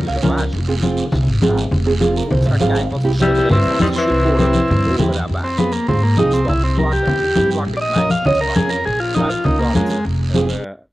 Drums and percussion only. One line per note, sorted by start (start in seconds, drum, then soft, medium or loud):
0.22 high conga loud
0.22 low conga medium
0.22 short guiro medium
0.38 short guiro medium
0.53 long guiro medium
0.82 high conga medium
0.82 short guiro medium
0.97 short guiro medium
1.12 low conga medium
1.12 long guiro medium
1.42 high conga medium
1.42 short guiro medium
1.58 short guiro medium
1.71 low conga medium
1.71 long guiro medium
2.01 high conga medium
2.01 short guiro medium
2.16 short guiro medium
2.30 low conga medium
2.30 long guiro medium
2.60 high conga medium
2.60 short guiro medium
2.75 short guiro medium
2.90 long guiro medium
3.19 high conga medium
3.19 short guiro medium
3.35 short guiro medium
3.49 low conga medium
3.49 long guiro medium
3.79 high conga medium
3.79 short guiro medium
3.93 short guiro medium
4.08 long guiro medium
4.38 high conga medium
4.38 short guiro medium
4.53 high conga medium
4.53 short guiro medium
4.68 low conga medium
4.68 long guiro medium
4.98 high conga medium
4.98 low conga medium
4.98 short guiro medium
5.13 short guiro medium
5.28 long guiro medium
5.57 high conga medium
5.57 short guiro medium
5.72 short guiro medium
5.87 low conga medium
5.87 long guiro medium
6.16 high conga medium
6.16 short guiro medium
6.31 short guiro medium
6.45 low conga medium
6.45 long guiro medium
6.75 high conga medium
6.75 short guiro medium
6.91 short guiro medium
7.06 low conga medium
7.06 long guiro medium
7.36 high conga medium
7.36 short guiro medium
7.51 short guiro medium
7.65 long guiro medium
7.95 high conga medium
7.95 short guiro medium
8.10 high conga medium
8.10 short guiro medium
8.25 low conga medium
8.25 long guiro medium
8.55 high conga loud
8.55 short guiro medium
8.69 short guiro medium
8.84 long guiro medium
9.14 high conga medium
9.14 short guiro medium
9.30 short guiro medium
9.44 low conga medium
9.44 long guiro medium
9.74 high conga medium
9.74 short guiro medium
9.89 short guiro medium
10.05 long guiro medium
10.34 high conga medium
10.34 short guiro medium
10.49 short guiro medium